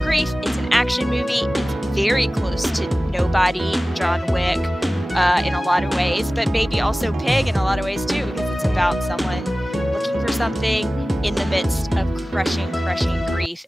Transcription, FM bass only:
Already playing: B1
0.19 B1
0.46 C#2
0.73 B1
1.01 C#2
1.42 C#2
1.55 C#2
1.83 C#2
2.10 C#2
2.37 C#2
2.64 D#2
2.91 D#2
3.19 E2
3.60 E2
3.74 E2
4.01 E2
4.28 E2
4.55 E2
4.83 F#2
5.10 B1
5.37 C#2
5.78 C#2
5.92 C#2
6.19 C#2
6.46 C#2
6.73 C#2
7.01 D#2
7.28 A1
7.55 B1
7.96 B1
8.10 B1
8.37 B1
8.65 B1
8.92 B1
9.19 C#2
9.46 B1
9.74 C#2
10.14 C#2
10.28 C#2
10.55 C#2
10.83 C#2
11.10 C#2
11.37 D#2
11.64 D#2
11.92 E2
12.33 E2
12.46 E2
12.73 E2
13.01 E2
13.28 E2

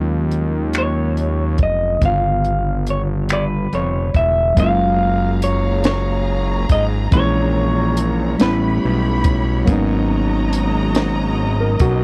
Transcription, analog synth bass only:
Already playing: D#2
1.60 F1
2.02 G1
3.73 F1
4.15 E1
4.58 F#1
6.70 G#1
7.13 A#1
8.42 A1
8.85 B1
9.68 G#1
11.81 B1

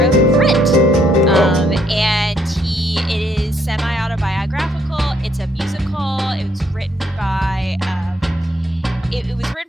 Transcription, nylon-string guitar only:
0.12 A3 D4 G4 C5
0.73 D4 G4 C5
0.93 E3
1.14 D4 G4 C5

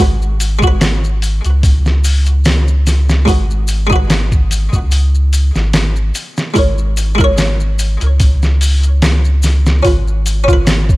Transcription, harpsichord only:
Already playing: G#3
0.00 F#4 B4
0.59 G#3
0.64 F#4 B4
3.25 G#3 D#4 F#4
3.30 B4
3.87 G#3 D#4
3.93 F#4 B4
6.54 G#3 E4 A#4
6.58 C#5
7.15 G#3 E4
7.21 A#4 C#5
9.83 C#4 F4
9.87 B4
10.44 C#4
10.49 F4
10.53 B4

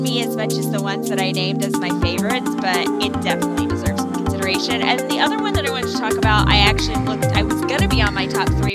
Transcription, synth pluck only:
1.74 D4
1.90 D4
2.02 F4
2.18 G3
2.30 C4
2.46 D4
2.58 C4
2.74 G4
2.86 D4
3.02 C4
3.14 C4
3.30 C5
3.42 D4
3.58 D4
3.70 F4
3.86 G3
3.98 C4
4.14 D4
4.26 C4
4.42 G4
4.54 D4
4.70 C4
4.82 C4
4.98 C5
5.10 D4
5.26 D4
5.39 D4
5.55 G4
5.66 A#4
5.82 G4
5.95 C4
6.10 G4
6.23 C4
6.38 D#4
6.51 C4
6.67 G4
6.79 D#4
6.95 C4
7.07 C4
7.22 C5
7.35 D#4
7.50 D#4
7.62 F4
7.79 G3
7.91 C4
8.07 D#4
8.19 C4
8.35 G4
8.47 D#4
8.63 C4

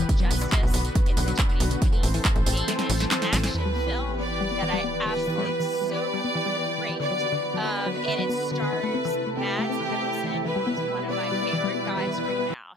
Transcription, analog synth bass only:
0.31 B1
0.63 B1
0.74 B1
1.17 B1
1.60 B1
2.03 A1
2.36 A1
2.46 A1
2.90 A1
3.33 A1

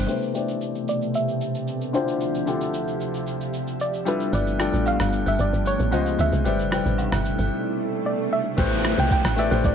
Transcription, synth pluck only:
Already playing: C5
0.89 D5
1.15 E5
1.95 C5
3.81 D5
4.08 B4
4.34 D5
4.88 F5
5.28 E5
5.41 D5
5.67 C#5
6.20 E5
8.06 D5
8.33 E5
9.00 G5
9.12 G5
9.39 E5
9.65 D5

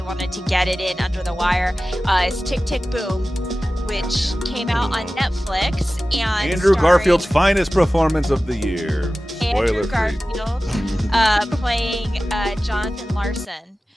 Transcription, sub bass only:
Already playing: A#1
0.99 G#1
1.40 D#1
2.45 F#1
2.83 G#1
3.10 G#1
3.50 D#1
5.20 D#1
5.61 A#1
6.66 C#2
7.04 D#1
7.31 D#1
7.71 A#1
9.41 G#1
9.82 D#1
10.87 F#1
11.26 G#1
11.52 G#1
11.93 D#1

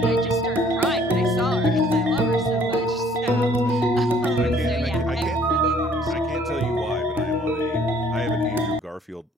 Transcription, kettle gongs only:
Already playing: A#2
0.06 A#4
0.57 E4
1.11 A#2
1.64 E4
2.19 A#4
2.74 E4
3.29 A#2
3.82 E4
4.37 B4
4.42 D#2
4.95 E4
6.07 E4
6.63 F#4
7.19 E4
7.75 A#2
8.30 E4

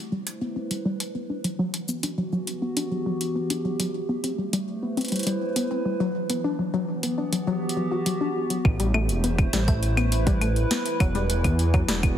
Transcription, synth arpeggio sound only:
0.12 G3
0.41 B3
0.56 C4
0.71 G3
0.85 G3
1.15 B3
1.30 D4
1.44 F#3
1.59 F#3
1.89 B3
2.03 D4
2.18 F#3
2.33 F#3
2.62 B3
2.77 D4
2.91 F#3
3.06 F#3
3.36 B3
3.50 D4
3.65 F#3
3.80 F#3
4.09 B3
4.24 C4
4.38 G3
4.53 G3
4.83 B3
4.97 C4
5.12 G3
5.27 G3
5.56 B3
5.71 C4
5.86 G3
6.00 F#3
6.30 B3
6.44 D4
6.59 F#3
6.74 F#3
7.03 B3
7.18 D4
7.33 F#3
7.47 F#3
7.77 F#3
7.91 F#4
8.06 F#3
8.21 D4
8.50 F#3
8.80 G3
8.94 A3
9.24 B3
9.53 G3
9.68 A3
9.97 B3
10.27 G3
10.41 A3
10.71 B3
11.00 F#3
11.15 G3
11.44 B3
11.74 F#3
11.89 G3

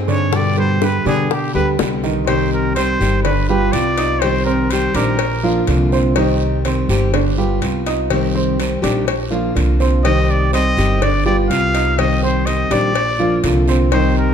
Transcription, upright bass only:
Already playing: G2
1.05 B2
1.55 D2
1.80 C2
3.01 G1
3.73 C2
4.94 A#1
5.68 C2
6.89 G1
7.61 C2
8.83 A#1
9.56 C2
10.77 G1
11.50 C2
12.71 A#1
13.44 C2

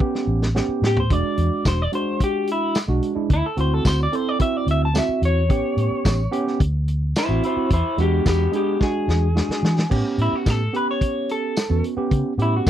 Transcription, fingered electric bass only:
0.27 A1
0.68 muted fingered electric bass stroke
0.82 A2
1.11 E1
1.38 E2
1.51 muted fingered electric bass stroke
1.65 E1
2.88 B1
3.16 muted fingered electric bass stroke
3.30 D2
3.57 D2
3.85 D2
4.67 D2
5.09 muted fingered electric bass stroke
5.22 E2
5.50 A1
5.77 A2
5.91 muted fingered electric bass stroke
6.05 A1
6.60 D2
7.29 A1
7.57 muted fingered electric bass stroke
7.70 E2
7.98 E2
8.26 E2
9.08 E2
9.49 muted fingered electric bass stroke
9.63 E3
9.91 A2
10.18 A2
10.32 muted fingered electric bass stroke
10.46 A2
11.70 E2
11.97 muted fingered electric bass stroke
12.11 C#3
12.38 A2

